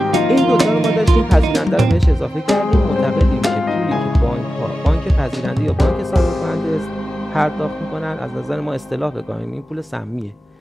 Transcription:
Already playing: G#2 D#3 G3 C4 D#4 F4 G4 C5 D#5 F5 G5
0.13 D#3 F3 A#3 D#4 F4 A#4 F5, closed hi-hat
0.37 F4, closed hi-hat
0.60 D#4, snare, clap, closed hi-hat
0.84 D#4, closed hi-hat
1.07 F4, kick, closed hi-hat
1.31 kick, snare, closed hi-hat
1.44 D#4
1.55 snare, closed hi-hat
1.67 high tom
1.79 C4, closed hi-hat, mid tom
1.91 floor tom
2.02 D#3 C4 C5 G5, kick
2.48 G#3 G#4, snare, clap
2.73 G#2 G3 C4, kick
2.96 C4 C5
3.21 kick
3.44 F4 F5, snare, clap
3.67 D#4 D#5
3.91 C#3 E3 G#3 C#4 E4 G#4 C#5 D#5 G#5
4.15 kick
4.86 kick
5.10 kick
5.33 snare
5.45 high tom
5.57 mid tom
5.68 floor tom
5.79 G#1 G#3 C4 D#4 G4 G#4 C5 G5, kick, snare
5.83 C5
6.13 G#1 G4 G#4, kick, crash
6.18 C5

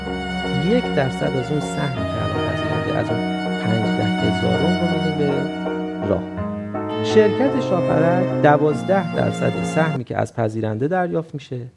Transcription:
Already playing: C#2 F#3 C#4 F#4 A#4 F#5
0.06 C#4 F#4 A#4
0.43 C#4 F#4 A#4
0.83 C#4 F#4 A#4
1.23 C#4 F#4 A#4
1.40 F3 F5
1.61 C#4 F#4 A#4
1.96 F#2 D#3 D#5
2.35 D#4 F#4 A#4
2.72 D#4 F#4 A#4
3.07 F#3 D#4 F#4 A#4 F#5
3.45 D#4 F#4 A#4
3.83 D#4 F#4 A#4
4.18 F#2
4.54 D#4 F#4 A#4
4.91 D#4 F#4 A#4
5.29 D#4 F#4 A#4
5.65 D#4 F#4 A#4
6.02 D#4 F#4 A#4
6.37 G#2
6.74 D#4 F#4 A4
6.89 A2 A4
7.09 D#4 F#4 A4
7.45 C3 D#4 F#4 A4 C5
7.87 D#4 F#4 A4
8.29 D#4 F#4 A4
8.67 A#2 F3 F5
9.12 C#4 G#4 A#4
9.53 C#4 G#4 A#4

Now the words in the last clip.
یک درصد از اون سهمی که الان پذیرنده از اون پنج ده هزارم رو میدیم به راهبر. شرکت شاپرک دوازده درصد سهمی که از پذیرنده دریافت میشه